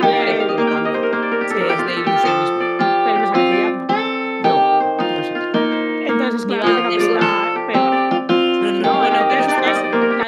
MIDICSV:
0, 0, Header, 1, 3, 480
1, 0, Start_track
1, 0, Tempo, 366748
1, 33, Time_signature, 12, 3, 24, 8
1, 13390, End_track
2, 0, Start_track
2, 0, Title_t, "Kora"
2, 0, Program_c, 0, 46
2, 0, Note_on_c, 0, 60, 81
2, 0, Note_on_c, 0, 69, 67
2, 0, Note_on_c, 0, 70, 62
2, 0, Note_on_c, 0, 72, 58
2, 0, Note_on_c, 0, 74, 61
2, 31, Note_on_c, 0, 51, 81
2, 155, Note_off_c, 0, 74, 0
2, 160, Note_on_c, 0, 74, 67
2, 274, Note_on_c, 0, 77, 61
2, 373, Note_off_c, 0, 72, 0
2, 395, Note_on_c, 0, 79, 61
2, 517, Note_off_c, 0, 77, 0
2, 522, Note_on_c, 0, 77, 66
2, 637, Note_on_c, 0, 75, 69
2, 715, Note_off_c, 0, 74, 0
2, 743, Note_off_c, 0, 70, 0
2, 755, Note_off_c, 0, 77, 0
2, 756, Note_on_c, 0, 58, 76
2, 760, Note_on_c, 0, 77, 64
2, 835, Note_off_c, 0, 69, 0
2, 874, Note_off_c, 0, 79, 0
2, 880, Note_on_c, 0, 79, 64
2, 939, Note_off_c, 0, 60, 0
2, 992, Note_off_c, 0, 77, 0
2, 997, Note_on_c, 0, 77, 60
2, 1109, Note_off_c, 0, 75, 0
2, 1115, Note_on_c, 0, 75, 64
2, 1233, Note_on_c, 0, 72, 65
2, 1348, Note_on_c, 0, 70, 64
2, 1468, Note_off_c, 0, 58, 0
2, 1468, Note_off_c, 0, 72, 0
2, 1473, Note_on_c, 0, 58, 73
2, 1473, Note_on_c, 0, 72, 64
2, 1601, Note_on_c, 0, 74, 63
2, 1680, Note_off_c, 0, 75, 0
2, 1716, Note_off_c, 0, 70, 0
2, 1721, Note_on_c, 0, 70, 62
2, 1844, Note_on_c, 0, 67, 64
2, 1967, Note_on_c, 0, 69, 64
2, 2045, Note_off_c, 0, 58, 0
2, 2045, Note_off_c, 0, 70, 0
2, 2096, Note_on_c, 0, 70, 57
2, 2099, Note_off_c, 0, 79, 0
2, 2211, Note_off_c, 0, 67, 0
2, 2216, Note_on_c, 0, 67, 69
2, 2218, Note_off_c, 0, 67, 0
2, 2218, Note_on_c, 0, 67, 60
2, 2304, Note_off_c, 0, 77, 0
2, 2336, Note_on_c, 0, 65, 67
2, 2449, Note_off_c, 0, 67, 0
2, 2455, Note_on_c, 0, 67, 63
2, 2566, Note_off_c, 0, 69, 0
2, 2571, Note_on_c, 0, 69, 61
2, 2650, Note_off_c, 0, 70, 0
2, 2689, Note_off_c, 0, 67, 0
2, 2694, Note_on_c, 0, 67, 67
2, 2805, Note_off_c, 0, 65, 0
2, 2811, Note_on_c, 0, 65, 60
2, 2924, Note_on_c, 0, 53, 83
2, 2993, Note_off_c, 0, 51, 0
2, 3028, Note_off_c, 0, 72, 0
2, 3052, Note_off_c, 0, 74, 0
2, 3408, Note_on_c, 0, 74, 62
2, 3645, Note_off_c, 0, 65, 0
2, 3650, Note_on_c, 0, 65, 71
2, 4125, Note_off_c, 0, 67, 0
2, 4131, Note_on_c, 0, 67, 66
2, 4296, Note_off_c, 0, 69, 0
2, 4370, Note_on_c, 0, 60, 77
2, 4598, Note_off_c, 0, 74, 0
2, 4603, Note_on_c, 0, 74, 63
2, 5082, Note_off_c, 0, 60, 0
2, 5087, Note_on_c, 0, 60, 66
2, 5631, Note_off_c, 0, 65, 0
2, 5811, Note_on_c, 0, 51, 84
2, 5875, Note_off_c, 0, 53, 0
2, 5890, Note_off_c, 0, 74, 0
2, 5979, Note_off_c, 0, 67, 0
2, 6285, Note_on_c, 0, 72, 59
2, 6524, Note_on_c, 0, 63, 74
2, 7003, Note_on_c, 0, 65, 63
2, 7246, Note_on_c, 0, 58, 77
2, 7443, Note_off_c, 0, 60, 0
2, 7476, Note_off_c, 0, 72, 0
2, 7481, Note_on_c, 0, 72, 65
2, 7960, Note_off_c, 0, 58, 0
2, 7966, Note_on_c, 0, 58, 73
2, 8647, Note_off_c, 0, 63, 0
2, 8683, Note_on_c, 0, 53, 88
2, 8750, Note_off_c, 0, 51, 0
2, 8984, Note_off_c, 0, 65, 0
2, 9036, Note_off_c, 0, 72, 0
2, 9158, Note_on_c, 0, 74, 68
2, 9406, Note_on_c, 0, 65, 78
2, 9889, Note_on_c, 0, 67, 65
2, 10126, Note_on_c, 0, 60, 79
2, 10361, Note_off_c, 0, 74, 0
2, 10366, Note_on_c, 0, 74, 68
2, 10491, Note_off_c, 0, 58, 0
2, 10843, Note_off_c, 0, 60, 0
2, 10848, Note_on_c, 0, 60, 72
2, 11387, Note_off_c, 0, 65, 0
2, 11570, Note_on_c, 0, 51, 76
2, 11621, Note_off_c, 0, 53, 0
2, 11648, Note_off_c, 0, 74, 0
2, 11692, Note_on_c, 0, 77, 68
2, 11737, Note_off_c, 0, 67, 0
2, 11811, Note_on_c, 0, 79, 68
2, 11921, Note_off_c, 0, 77, 0
2, 11926, Note_on_c, 0, 77, 63
2, 12048, Note_on_c, 0, 75, 67
2, 12167, Note_on_c, 0, 74, 64
2, 12284, Note_off_c, 0, 75, 0
2, 12288, Note_on_c, 0, 63, 75
2, 12289, Note_on_c, 0, 75, 67
2, 12405, Note_off_c, 0, 74, 0
2, 12410, Note_on_c, 0, 74, 70
2, 12531, Note_on_c, 0, 72, 61
2, 12636, Note_off_c, 0, 74, 0
2, 12641, Note_on_c, 0, 74, 73
2, 12719, Note_off_c, 0, 75, 0
2, 12764, Note_on_c, 0, 75, 68
2, 12872, Note_off_c, 0, 74, 0
2, 12877, Note_on_c, 0, 74, 64
2, 12955, Note_off_c, 0, 63, 0
2, 12983, Note_off_c, 0, 72, 0
2, 12988, Note_on_c, 0, 72, 70
2, 12990, Note_on_c, 0, 58, 80
2, 13031, Note_off_c, 0, 79, 0
2, 13108, Note_on_c, 0, 70, 69
2, 13204, Note_off_c, 0, 60, 0
2, 13225, Note_on_c, 0, 67, 72
2, 13233, Note_off_c, 0, 77, 0
2, 13390, Note_off_c, 0, 51, 0
2, 13390, Note_off_c, 0, 58, 0
2, 13390, Note_off_c, 0, 67, 0
2, 13390, Note_off_c, 0, 70, 0
2, 13390, Note_off_c, 0, 72, 0
2, 13390, Note_off_c, 0, 74, 0
2, 13390, Note_off_c, 0, 75, 0
2, 13390, End_track
3, 0, Start_track
3, 0, Title_t, "Steel-string acoustic guitar"
3, 0, Program_c, 1, 25
3, 33, Note_on_c, 1, 67, 80
3, 2393, Note_off_c, 1, 67, 0
3, 2703, Note_on_c, 1, 67, 87
3, 2946, Note_off_c, 1, 67, 0
3, 2946, Note_on_c, 1, 69, 104
3, 3665, Note_off_c, 1, 69, 0
3, 3670, Note_on_c, 1, 67, 90
3, 4331, Note_off_c, 1, 67, 0
3, 4381, Note_on_c, 1, 65, 86
3, 4823, Note_off_c, 1, 65, 0
3, 5093, Note_on_c, 1, 69, 93
3, 5761, Note_off_c, 1, 69, 0
3, 5811, Note_on_c, 1, 67, 83
3, 6257, Note_off_c, 1, 67, 0
3, 6543, Note_on_c, 1, 65, 79
3, 7205, Note_off_c, 1, 65, 0
3, 7250, Note_on_c, 1, 63, 68
3, 8154, Note_off_c, 1, 63, 0
3, 8722, Note_on_c, 1, 65, 94
3, 9432, Note_off_c, 1, 65, 0
3, 9438, Note_on_c, 1, 69, 106
3, 9866, Note_off_c, 1, 69, 0
3, 10134, Note_on_c, 1, 67, 85
3, 10609, Note_off_c, 1, 67, 0
3, 10614, Note_on_c, 1, 65, 85
3, 10679, Note_off_c, 1, 65, 0
3, 10850, Note_on_c, 1, 65, 84
3, 11561, Note_off_c, 1, 65, 0
3, 11567, Note_on_c, 1, 67, 81
3, 13390, Note_off_c, 1, 67, 0
3, 13390, End_track
0, 0, End_of_file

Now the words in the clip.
muy sale- parecida también, sí, que bueno, es de ilusionismo. pero no sale Hugh Jackman. No, no sale. Entonces es claramente una película peor. ¿sabes? No, la de Tesla está- es la